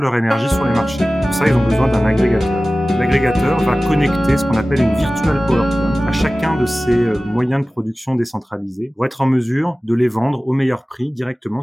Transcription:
0.30 tenor saxophone C#4
0.51 upright bass D2, nylon-string guitar D3 F#3 A3 C#4, kick, closed hi-hat
0.75 cross-stick, closed hi-hat
0.98 nylon-string guitar F#3 A3 C#4, tenor saxophone E4, closed hi-hat
1.22 upright bass A1, tenor saxophone D4, kick, closed hi-hat
1.46 upright bass B1, nylon-string guitar B2 A3 D4 E4, tenor saxophone C#4, kick, cross-stick, closed hi-hat
1.70 nylon-string guitar A3 D4 E4, tenor saxophone A3, closed hi-hat
1.94 closed hi-hat
2.17 nylon-string guitar G3 D4 F#4, tenor saxophone A3, closed hi-hat
2.40 upright bass E2, nylon-string guitar E3, tenor saxophone B3, kick, cross-stick, closed hi-hat
2.64 tenor saxophone B3, closed hi-hat
2.88 nylon-string guitar G3 D4 F#4, closed hi-hat
3.11 upright bass B1, kick, cross-stick, closed hi-hat
3.35 upright bass A1, nylon-string guitar A2 G3 C#4 E4, kick, closed hi-hat
3.59 nylon-string guitar G3 C#4 E4, closed hi-hat
3.82 cross-stick, closed hi-hat
4.05 nylon-string guitar F#3 A3 C#4, tenor saxophone C#4, closed hi-hat
4.29 upright bass D2, nylon-string guitar D3, kick, closed hi-hat
4.53 cross-stick, closed hi-hat
4.76 nylon-string guitar F#3 A3 C#4, tenor saxophone E4, closed hi-hat
5.00 upright bass A1, tenor saxophone D4, kick, closed hi-hat
5.23 upright bass A1, nylon-string guitar A2, tenor saxophone C#4, kick, cross-stick, closed hi-hat
5.48 nylon-string guitar F#3 A3 C#4, tenor saxophone C#4, closed hi-hat
5.71 closed hi-hat
5.95 closed hi-hat
5.99 tenor saxophone D4
6.19 upright bass D2, nylon-string guitar D3 F#3 A3 C#4, tenor saxophone E4, kick, cross-stick, closed hi-hat
6.43 tenor saxophone F#4, closed hi-hat
6.66 closed hi-hat
6.91 upright bass A1, nylon-string guitar F#3 A3 C#4, kick, cross-stick, closed hi-hat
7.14 upright bass A1, nylon-string guitar A2, kick, closed hi-hat
7.39 closed hi-hat
7.62 nylon-string guitar F#3 A3 C#4, cross-stick, closed hi-hat
7.86 kick, closed hi-hat

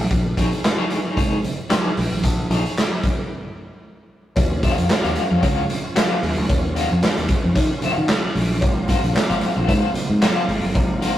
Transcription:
0.00 high conga
0.11 fingered electric bass A#1, kick, closed hi-hat
0.37 fingered electric bass A#1, clean electric guitar D#4 G#4 C#5, kick, closed hi-hat, muted conga
0.52 closed hi-hat
0.64 snare, clap, closed hi-hat, high conga
0.78 clean electric guitar D#4 G#4 C#5
0.90 closed hi-hat, muted conga
1.05 clean electric guitar D#4 G#4 C#5
1.16 fingered electric bass G#1, clean electric guitar D#4 G#4 C#5, kick, closed hi-hat, muted conga, low conga
1.43 closed hi-hat, muted conga, low conga
1.70 clean electric guitar D#4 G#4 C#5, snare, clap, closed hi-hat, high conga
1.85 high conga
1.97 fingered electric bass A#1, open hi-hat
2.11 fingered electric bass A1, high conga
2.24 fingered electric bass A#1, kick, closed hi-hat
2.50 fingered electric bass A#1, clean electric guitar D#4 G#4 C#5, closed hi-hat, muted conga
2.66 closed hi-hat
2.77 snare, clap, closed hi-hat, high conga
3.03 kick, closed hi-hat, muted conga
4.36 fingered electric bass D#2, tonewheel organ F#3 C#4 F4, kick, closed hi-hat, cowbell
4.63 clean electric guitar F#4 C#5 F5, kick, closed hi-hat, muted conga
4.78 fingered electric bass F2, closed hi-hat
4.89 snare, clap, closed hi-hat, cowbell, high conga
5.04 fingered electric bass D#2, clean electric guitar F#4 C#5 F5, closed hi-hat
5.15 closed hi-hat, muted conga
5.30 fingered electric bass F2, clean electric guitar F#4 C#5 F5
5.42 fingered electric bass C#2, clean electric guitar F#4 C#5 F5, kick, closed hi-hat, cowbell, muted conga, low conga
5.70 closed hi-hat, muted conga, low conga
5.96 clean electric guitar F#4 C#5 F5, snare, clap, closed hi-hat, cowbell, high conga
6.23 fingered electric bass D#2, open hi-hat
6.38 fingered electric bass D2, high conga
6.49 fingered electric bass D#2, kick, closed hi-hat, cowbell
6.75 clean electric guitar F#4 C#5 F5, closed hi-hat, muted conga
6.91 fingered electric bass F2
7.03 snare, clap, closed hi-hat, cowbell, high conga
7.17 fingered electric bass D#2, closed hi-hat
7.28 kick, closed hi-hat, muted conga
7.44 fingered electric bass F2
7.55 fingered electric bass D#3, kick, closed hi-hat, cowbell
7.82 clean electric guitar F#4 C#5 F5, muted fingered electric bass stroke, closed hi-hat, muted conga, low conga
7.98 fingered electric bass D#3
8.08 snare, clap, closed hi-hat, cowbell, high conga
8.24 muted fingered electric bass stroke
8.35 fingered electric bass A#1, open hi-hat
8.51 high conga
8.61 fingered electric bass G#1, tonewheel organ A#3 C4 F4, kick, closed hi-hat, cowbell
8.88 clean electric guitar F#4 C5 F5, kick, closed hi-hat, muted conga
9.03 fingered electric bass A#1, closed hi-hat
9.15 snare, clap, closed hi-hat, cowbell, high conga
9.30 fingered electric bass G#1, clean electric guitar F#4 C5 F5, closed hi-hat
9.41 closed hi-hat, muted conga
9.56 fingered electric bass A#1, clean electric guitar F#4 C5 F5
9.67 fingered electric bass G#2, clean electric guitar F#4 C5 F5, kick, closed hi-hat, cowbell, low conga
9.94 muted fingered electric bass stroke, closed hi-hat, muted conga, low conga
10.09 fingered electric bass G#2
10.22 clean electric guitar F#4 C5 F5, snare, clap, closed hi-hat, cowbell, high conga
10.48 fingered electric bass G#1, open hi-hat
10.64 fingered electric bass G1, high conga
10.75 fingered electric bass G#1, kick, closed hi-hat, cowbell
11.01 clean electric guitar F#4 C5 F5, closed hi-hat, muted conga

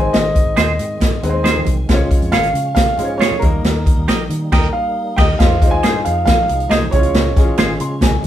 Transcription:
Already playing: fingered electric bass G#1, tonewheel organ D#3 G#3 C4, upright piano G#3 C4 D#4 C5, grand piano G#5
0.13 fingered electric bass G#1, grand piano D#5, snare, closed hi-hat
0.35 kick, closed hi-hat, muted conga
0.46 fingered electric bass G#1
0.56 fingered electric bass D#2, clean electric guitar D#4 G#4 C5, grand piano D#5, snare, closed hi-hat, muted conga
0.79 fingered electric bass G#2, closed hi-hat, muted conga
1.00 fingered electric bass G#2, kick, snare, closed hi-hat, muted conga, high conga, low conga
1.23 fingered electric bass D#2, upright piano G#3 C4 D#4 B4, closed hi-hat
1.30 upright piano C5
1.44 clean electric guitar D#4 G#4 C5, snare, closed hi-hat, muted conga, high conga
1.56 high conga, low conga
1.65 fingered electric bass C2, kick, closed hi-hat, low conga
1.89 fingered electric bass C#2, tonewheel organ F3 C#4, upright piano G#3 C#4 F4 C5, kick, snare, closed hi-hat, muted conga
1.95 upright piano C#5
2.11 kick, closed hi-hat, muted conga
2.22 fingered electric bass F2, closed hi-hat
2.32 fingered electric bass G#1, clean electric guitar F4 G#4 C#5, grand piano F5, snare, closed hi-hat, muted conga
2.43 closed hi-hat
2.54 fingered electric bass C#3, closed hi-hat, muted conga
2.75 grand piano F5, kick, snare, closed hi-hat, muted conga, high conga, low conga
2.98 fingered electric bass G#2, upright piano G#3 C#4 F4 C5, closed hi-hat, muted conga
3.04 upright piano C#5
3.18 clean electric guitar F4 G#4 C#5, grand piano C#5, snare, closed hi-hat, muted conga, high conga
3.32 high conga, low conga
3.39 fingered electric bass D#2, upright piano G3 A#3 D#4, grand piano A#4, kick, closed hi-hat, muted conga, low conga
3.43 tonewheel organ G3 A#3 D#4, upright piano A#4
3.64 fingered electric bass D#2, snare, closed hi-hat
3.86 kick, closed hi-hat, muted conga
3.97 fingered electric bass D#2
4.07 fingered electric bass A#1, clean electric guitar G4 A#4 D#5, snare, closed hi-hat
4.30 fingered electric bass D#3, closed hi-hat
4.52 fingered electric bass D#2, clean electric guitar G4 A#4 D#5, upright piano A#4 G5, kick, snare, crash
4.73 grand piano F5
5.16 fingered electric bass D#2, clean electric guitar G4 A#4 D#5, upright piano G4 D#5, grand piano G5, kick, snare, crash
5.39 fingered electric bass F2, tonewheel organ F3 G#3 D#4, upright piano G#3 D#4 F4 C5, grand piano F5, kick, snare, closed hi-hat, muted conga
5.61 fingered electric bass D#2, upright piano G#3 D#4 F4 C5, kick, closed hi-hat, muted conga
5.71 grand piano G#5
5.83 fingered electric bass G2, clean electric guitar D#4 G#4 C5, snare, closed hi-hat, muted conga
6.05 fingered electric bass F2, grand piano F5, closed hi-hat
6.25 fingered electric bass F3, grand piano F5, kick, snare, closed hi-hat, muted conga, high conga, low conga
6.48 fingered electric bass C2, closed hi-hat, muted conga
6.60 closed hi-hat
6.69 fingered electric bass C2, clean electric guitar D#4 G#4 C5, grand piano D#5, snare, closed hi-hat, high conga
6.82 high conga, low conga
6.91 fingered electric bass C#2, tonewheel organ G#3 C#4, upright piano G#3 C#4 E4 C#5, grand piano C#5, kick, closed hi-hat
6.99 upright piano F4
7.03 closed hi-hat
7.14 fingered electric bass C#2, snare, closed hi-hat, muted conga
7.36 fingered electric bass G#1, upright piano G#3 C#4 E4 G#4, kick, snare, closed hi-hat, muted conga
7.42 upright piano F4
7.57 fingered electric bass G#1, clean electric guitar F4 G#4 C5, snare, closed hi-hat
7.80 fingered electric bass C#3, upright piano C6, closed hi-hat, muted conga
8.01 fingered electric bass C#2, upright piano G#5, kick, snare, closed hi-hat, muted conga, high conga, low conga
8.23 fingered electric bass D#2, muted conga

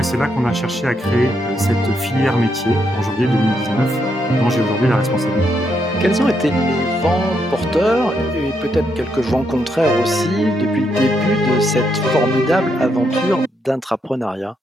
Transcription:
Already playing: cello section F2, viola section F3 C4, violin section A#4 F5
0.19 viola section A3
0.47 cello section F2, viola section F3 C4, violin section C5
0.75 viola section A3
1.02 cello section G2, viola section D3 A#3, violin section G4 A#4 D5
1.30 viola section G3, violin section D4 G4 F5
1.58 cello section G2, viola section D3 A#3, violin section G4 A#4
1.85 viola section G3, violin section D4 G4
2.12 cello section G2, viola section D3 A#3, violin section G4 A#4 G5
2.39 viola section G3, violin section D4 G4
2.66 cello section G2, viola section D3 A#3, violin section G4 A#4
2.93 viola section G3, violin section D4 G4 A5
3.21 cello section C3, viola section D#3 C4, violin section C4 G4 G5
3.49 viola section G3 D#4, violin section D#4 C5
3.77 cello section C3, viola section D#3 C4, violin section C4 G4 F5
4.03 viola section G3 D#4, violin section D#4 C5
4.30 cello section C3, viola section D#3 C4, violin section C4 G4 D#5
4.57 viola section G3 D#4, violin section D#4 C5
4.85 cello section C3, viola section D#3 C4, violin section C4 G4 C5
5.11 viola section G3 D#4, violin section D#4 C5
5.39 cello section F2, viola section A3 C4, violin section A4 D5
5.67 viola section F3 A3, violin section F4 C5 D#5
5.96 cello section F2, viola section A3 C4, violin section A4
6.22 viola section F3 A3, violin section F4 C5
6.49 cello section F2, viola section A3 C4, violin section A4 F5
6.76 viola section F3 A3, violin section F4 C5
7.04 cello section F2, viola section A3 C4, violin section A4 D5
7.32 viola section F3 A3, violin section F4 C5
7.59 cello section D#2, viola section G3 D#4, violin section A#4 D#5
7.88 viola section A#3 G4, violin section G4 D#5
8.15 cello section D#2, viola section G3, violin section A#4
8.44 viola section A3, violin section G4 D#5
8.73 cello section D#2, violin section A#4
8.99 violin section G4 D#5
9.27 cello section D#2, viola section A#3, violin section A#4
9.55 violin section G4 D#5
9.83 harp G#2, french horn section G#3, cello section F4, viola section C5, violin section D#5
10.11 harp G#3, viola section C5, violin section D#5
10.39 cello section D#4, harp C5
10.67 harp D#4
10.95 harp D#3, cello section G#4, viola section C5, violin section D#5
11.21 harp G#3, viola section C5, violin section D#5
11.48 violin section C5 D#5, viola section C5
11.76 harp D#4, viola section C5, violin section D#5
12.03 harp C3, french horn section C4, cello section G4, viola section C5, violin section D#5 G5
12.32 harp G3, viola section C5, violin section D#5 G5
12.60 cello section F4, harp D#5
12.79 cello section D#4
12.87 cello section C4, harp D#4
13.14 harp C4, viola section C5, violin section D#5 G5
13.42 violin section D#5

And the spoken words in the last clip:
Et c'est là qu'on a cherché à créer euh, cette filière métier en janvier 2019 dont j'ai aujourd'hui la responsabilité. Quels ont été les vents porteurs et peut-être quelques vents contraires aussi depuis le début de cette formidable aventure d'intrapreneuriat?